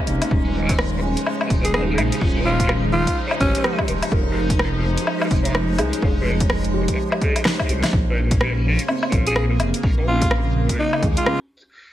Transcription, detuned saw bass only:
0, 0, Header, 1, 2, 480
1, 0, Start_track
1, 0, Tempo, 476190
1, 313, Time_signature, 4, 2, 24, 8
1, 11491, End_track
2, 0, Start_track
2, 0, Title_t, "Detuned saw bass"
2, 0, Program_c, 0, 39
2, 71, Note_on_c, 0, 29, 81
2, 206, Note_off_c, 0, 29, 0
2, 310, Note_on_c, 0, 27, 99
2, 1019, Note_off_c, 0, 27, 0
2, 1029, Note_on_c, 0, 27, 94
2, 1165, Note_off_c, 0, 27, 0
2, 1511, Note_on_c, 0, 27, 91
2, 1992, Note_on_c, 0, 34, 76
2, 2007, Note_off_c, 0, 27, 0
2, 2126, Note_off_c, 0, 34, 0
2, 2230, Note_on_c, 0, 27, 97
2, 2939, Note_off_c, 0, 27, 0
2, 2948, Note_on_c, 0, 27, 98
2, 3085, Note_off_c, 0, 27, 0
2, 3429, Note_on_c, 0, 32, 91
2, 3565, Note_off_c, 0, 32, 0
2, 3910, Note_on_c, 0, 27, 92
2, 4045, Note_off_c, 0, 27, 0
2, 4149, Note_on_c, 0, 29, 101
2, 4859, Note_off_c, 0, 29, 0
2, 4872, Note_on_c, 0, 29, 100
2, 5006, Note_off_c, 0, 29, 0
2, 5350, Note_on_c, 0, 29, 93
2, 5831, Note_on_c, 0, 36, 77
2, 5847, Note_off_c, 0, 29, 0
2, 5966, Note_off_c, 0, 36, 0
2, 6071, Note_on_c, 0, 29, 99
2, 6780, Note_off_c, 0, 29, 0
2, 6795, Note_on_c, 0, 29, 94
2, 6928, Note_off_c, 0, 29, 0
2, 7749, Note_on_c, 0, 36, 96
2, 7885, Note_off_c, 0, 36, 0
2, 7990, Note_on_c, 0, 34, 96
2, 8700, Note_off_c, 0, 34, 0
2, 8710, Note_on_c, 0, 34, 98
2, 8846, Note_off_c, 0, 34, 0
2, 9193, Note_on_c, 0, 34, 91
2, 9670, Note_on_c, 0, 29, 75
2, 9685, Note_off_c, 0, 34, 0
2, 9806, Note_off_c, 0, 29, 0
2, 9912, Note_on_c, 0, 34, 99
2, 10620, Note_off_c, 0, 34, 0
2, 10632, Note_on_c, 0, 34, 96
2, 10767, Note_off_c, 0, 34, 0
2, 11112, Note_on_c, 0, 39, 95
2, 11246, Note_off_c, 0, 39, 0
2, 11491, End_track
0, 0, End_of_file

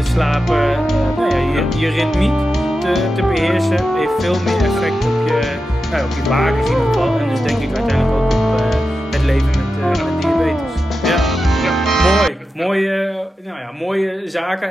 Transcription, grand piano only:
0, 0, Header, 1, 2, 480
1, 0, Start_track
1, 0, Tempo, 411523
1, 1514, Time_signature, 4, 2, 24, 8
1, 14321, End_track
2, 0, Start_track
2, 0, Title_t, "Grand piano"
2, 0, Program_c, 0, 0
2, 1829, Note_on_c, 0, 51, 72
2, 1832, Note_on_c, 0, 57, 61
2, 1834, Note_on_c, 0, 62, 62
2, 1835, Note_on_c, 0, 60, 63
2, 1836, Note_on_c, 0, 67, 69
2, 1978, Note_off_c, 0, 51, 0
2, 1979, Note_off_c, 0, 57, 0
2, 1980, Note_off_c, 0, 62, 0
2, 1981, Note_off_c, 0, 60, 0
2, 1981, Note_off_c, 0, 67, 0
2, 3446, Note_on_c, 0, 64, 62
2, 3447, Note_on_c, 0, 57, 60
2, 3450, Note_on_c, 0, 55, 64
2, 3450, Note_on_c, 0, 67, 77
2, 3452, Note_on_c, 0, 60, 60
2, 3731, Note_off_c, 0, 57, 0
2, 3731, Note_off_c, 0, 64, 0
2, 3733, Note_off_c, 0, 55, 0
2, 3733, Note_off_c, 0, 67, 0
2, 3734, Note_off_c, 0, 60, 0
2, 5363, Note_on_c, 0, 58, 51
2, 5367, Note_on_c, 0, 55, 63
2, 5370, Note_on_c, 0, 62, 51
2, 5371, Note_on_c, 0, 69, 60
2, 5372, Note_on_c, 0, 65, 54
2, 5651, Note_off_c, 0, 58, 0
2, 5653, Note_off_c, 0, 55, 0
2, 5655, Note_off_c, 0, 62, 0
2, 5655, Note_off_c, 0, 69, 0
2, 5656, Note_off_c, 0, 65, 0
2, 7297, Note_on_c, 0, 58, 57
2, 7300, Note_on_c, 0, 55, 64
2, 7300, Note_on_c, 0, 62, 56
2, 7302, Note_on_c, 0, 64, 57
2, 7303, Note_on_c, 0, 69, 65
2, 7578, Note_off_c, 0, 58, 0
2, 7580, Note_off_c, 0, 55, 0
2, 7580, Note_off_c, 0, 62, 0
2, 7581, Note_off_c, 0, 64, 0
2, 7581, Note_off_c, 0, 69, 0
2, 12867, Note_on_c, 0, 60, 57
2, 12868, Note_on_c, 0, 55, 62
2, 12869, Note_on_c, 0, 41, 61
2, 12871, Note_on_c, 0, 63, 63
2, 12874, Note_on_c, 0, 69, 71
2, 12876, Note_on_c, 0, 64, 60
2, 13476, Note_off_c, 0, 41, 0
2, 13476, Note_off_c, 0, 55, 0
2, 13476, Note_off_c, 0, 60, 0
2, 13478, Note_off_c, 0, 63, 0
2, 13479, Note_off_c, 0, 69, 0
2, 13480, Note_off_c, 0, 64, 0
2, 14321, End_track
0, 0, End_of_file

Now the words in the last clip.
slapen, eh, nou ja, je, je ritmiek te, te beheersen, heeft veel meer effect op je, nou ja, op je waardes in ieder geval. En dus denk ik uiteindelijk ook op het leven met, met diabetes. Ja. Ja. Mooi, mooie, nou ja, mooie zaken.